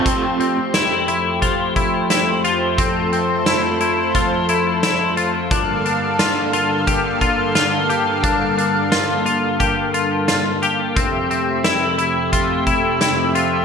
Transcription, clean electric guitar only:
X:1
M:4/4
L:1/8
Q:1/4=88
K:F
V:1 name="Clean electric guitar"
C C E E F E E F | C C E E F E E F | D D F F G F F G | D D F F G F F G |
C C E E F E E F |]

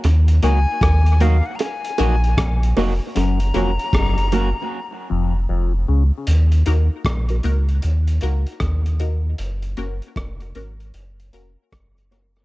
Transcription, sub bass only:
X:1
M:4/4
L:1/16
Q:"Swing 16ths" 1/4=77
K:Ebm
V:1 name="Sub bass" clef=bass
E,,2 D,, z E,,3 z3 B,,,2 B,,,2 F,,, z | G,,,2 F,,, z G,,,3 z3 F,,,2 F,,,2 D,, z | E,,2 E,, z B,,,2 D,,2 E,,2 D,, z E,,4 | G,,,2 G,,, z F,,,2 A,,,2 G,,,2 F,,, z G,,,4 |]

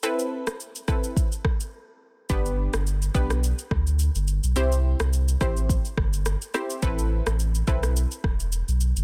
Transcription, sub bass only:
X:1
M:4/4
L:1/16
Q:"Swing 16ths" 1/4=106
K:Am
V:1 name="Sub bass" clef=bass
z16 | G,,,3 G,,,3 B,,,3 z D,,3 G,,,2 B,,, | C,,3 C,,3 A,,,3 z G,,,3 z3 | A,,,3 A,,,3 B,,,3 z E,,,3 B,,,2 G,,, |]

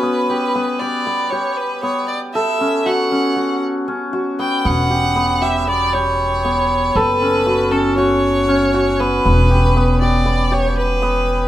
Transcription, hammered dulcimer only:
X:1
M:9/8
L:1/8
Q:3/8=78
K:Edor
V:1 name="Hammered dulcimer"
B, G B, G B, G2 B,2 | A C F C F2 C F B, | B, G B, G B, G2 B,2 | A C F C F2 C F B, |
B, G B, G B, G2 B,2 |]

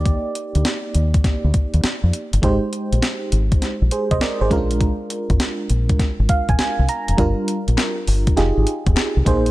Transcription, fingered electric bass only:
X:1
M:4/4
L:1/16
Q:"Swing 16ths" 1/4=101
K:Bbmix
V:1 name="Fingered electric bass" clef=bass
E,, z2 D,, z2 E,,2 z D,, z E,, z F,, z G,,, | A,,, z2 B,,, z2 A,,,2 z B,,, z C,, z A,,, B,,,2- | B,,, z2 A,,, z2 B,,,2 z A,,, z B,,, z C,, z F,,, | G,,, z2 B,,, z2 G,,,2 F,,, A,,, z F,,, z C,, B,,,2 |]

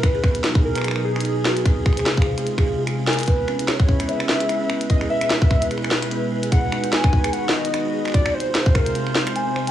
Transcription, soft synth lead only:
X:1
M:4/4
L:1/8
Q:"Swing 16ths" 1/4=148
K:C#dor
V:1 name="Soft synth lead"
B2 z A2 G2 F | _A6 z ^A | B2 c2 e3 z | d e3 z4 |
f2 g2 f d3 | =d =c2 A2 z3 |]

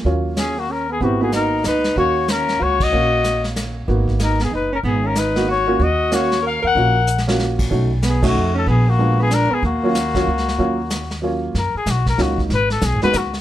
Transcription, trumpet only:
X:1
M:3/4
L:1/8
Q:"Swing" 1/4=188
K:Ebm
V:1 name="Trumpet"
z2 A G B A | G A B2 c2 | d2 B2 d e- | e3 z3 |
z2 B A c B | A B c2 d2 | e2 d2 f g- | g3 z3 |
z2 A ^F2 =A | A G2 A B A | G6- | G4 z2 |
B A G B G z | c =A _A c G z |]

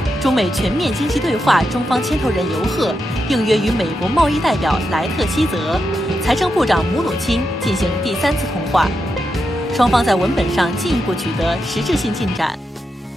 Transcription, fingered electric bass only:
X:1
M:4/4
L:1/8
Q:"Swing" 1/4=116
K:Dm
V:1 name="Fingered electric bass" clef=bass
D,, G,, B,, A,, B,, D, B,, A,, | D,, G,, B,, A,, B,, D, B,, G,,, | A,,, D,, F,, E,, F,, A,, F,, E,, | A,,, D,, F,, E,, F,, A,, F,, F,,, |
G,,, C,, E,, D,, E,, G,, E,, ^C,, | D,, G,, B,, A,, B,, D, B,, A,, |]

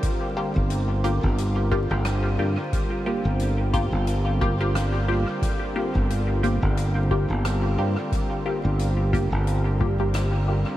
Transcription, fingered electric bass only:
X:1
M:4/4
L:1/16
Q:"Swing 16ths" 1/4=89
K:Gm
V:1 name="Fingered electric bass" clef=bass
z3 G,,,4 G,,,4 G,,,3 G,, z | z3 G,,,4 G,,,8 z | z3 G,,,4 G,,,4 G,,,3 G,, z | z3 G,,,4 G,,,8 z |]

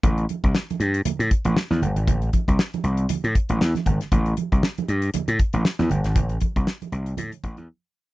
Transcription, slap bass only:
X:1
M:4/4
L:1/16
Q:"Swing 16ths" 1/4=118
K:Clyd
V:1 name="Slap bass" clef=bass
A,,,2 z C,, z2 G,,2 z A,, z A,,, z E,, G,,, ^G,,, | A,,,2 z C,, z2 C,,2 z A,, z A,,, E,, z ^G,,, z | A,,,2 z C,, z2 G,,2 z A,, z A,,, z E,, G,,, ^G,,, | A,,,2 z C,, z2 C,,2 A,, z A,,, E,, z4 |]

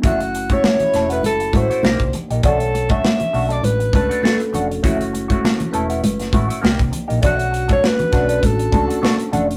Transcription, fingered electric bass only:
X:1
M:4/4
L:1/16
Q:"Swing 16ths" 1/4=100
K:F#phr
V:1 name="Fingered electric bass" clef=bass
F,,,4 z2 E,,,2 F,,,2 A,,, z =C,, C,, z _B,,, | B,,,4 z2 B,,,2 A,,,2 C,, z3 =F,,,2 | F,,,4 z2 E,,,2 F,,,2 A,,, z =C,, C,, z _B,,, | B,,,4 z2 B,,,2 A,,,2 C,, z3 =F,,,2 |]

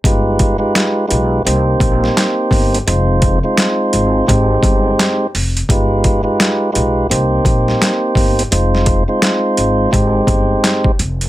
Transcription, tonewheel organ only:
X:1
M:4/4
L:1/16
Q:"Swing 16ths" 1/4=85
K:Cm
V:1 name="Tonewheel organ"
[A,EFG=B]3 [A,EFGB]3 [A,EFGB]2 [_B,CEGc]6- [B,CEGc] z | [A,CEFc]3 [A,CEFc] [A,CEFc]4 [A,CEGc]6 z2 | [A,EFG=B]3 [A,EFGB]3 [A,EFGB]2 [_B,CEGc]6- [B,CEGc] z | [A,CEFc]3 [A,CEFc] [A,CEFc]4 [A,CEGc]6 z2 |]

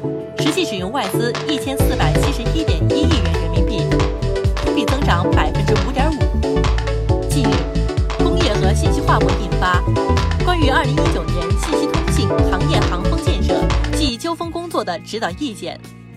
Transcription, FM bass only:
X:1
M:4/4
L:1/16
Q:"Swing 16ths" 1/4=136
K:D
V:1 name="FM bass" clef=bass
z16 | A,,,3 A,,, z2 G,,, z2 A,, z E,,3 G,,,2- | G,,, z2 G,,, z2 E,,, z6 B,,, G,, z | D,,,3 D,,, z2 A,,, z2 D,, z A,,,4- A,,,- |
A,,,3 D,,, z2 A,,, z3 A,,, A,,, z2 D,,2 | A,,,3 A,,, z2 G,,, z2 A,, z E,,3 G,,,2- | G,,, z2 G,,, z2 E,,, z6 B,,, G,, z | D,,,3 D,,, z2 A,,, z2 D,, z A,,,4- A,,, |]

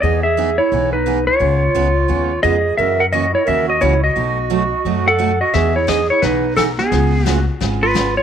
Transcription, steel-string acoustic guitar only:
X:1
M:4/4
L:1/16
Q:"Swing" 1/4=174
K:E
V:1 name="Steel-string acoustic guitar"
[E,B,DG]2 z2 [E,B,DG] z3 [E,B,DG]2 z2 [E,B,DG] z3 | [C,G,B,^EG]2 z2 [C,G,B,EG] z3 [C,G,B,EG]2 z2 [C,G,B,EG] z3 | [C,E,^A,CF]2 z2 [C,E,A,CF] z3 [C,E,A,CF]2 z2 [C,E,A,CF] z3 | [B,,F,A,DF]2 z2 [B,,F,A,DF] z3 [B,,F,A,DF]2 z2 [B,,F,A,DF] z3 |
[E,B,DG]2 z2 [E,B,DG] z3 [E,B,DG]2 z2 [E,B,DG] z3 | [C,G,B,^EG]2 z2 [C,G,B,EG] z3 [C,G,B,EG]2 z2 [C,G,B,EG] z3 |]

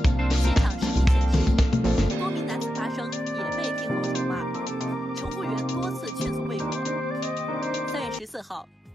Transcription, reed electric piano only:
X:1
M:4/4
L:1/8
Q:"Swing 16ths" 1/4=117
K:Cdor
V:1 name="Reed electric piano"
[F,B,CDa]3 [F,B,CDa]2 [F,B,CDA]2 [F,B,CDA] | [E,B,CGd]6- [E,B,CGd] [C,F,B,CEG]- | [C,F,B,CEG]8 | [E,B,CGc]8 |]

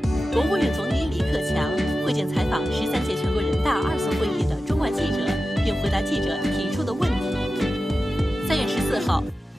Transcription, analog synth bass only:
X:1
M:4/4
L:1/16
Q:1/4=103
K:D
V:1 name="Analog synth bass" clef=bass
D,, z D,, z D,, z D,, D,, D,, z D,, z D,, z D, z | D,, z D,, z D,, z D,, D,, D,, z D,, z D,, z D, z | G,,, z G,,, z G,,, z G,,, G,,, G,,, z G,,, z G,,, z G,, z | G,,, z G,,, z G,,, z G,,, G,,, G,,, z G,,, z G,,, z G,, z |]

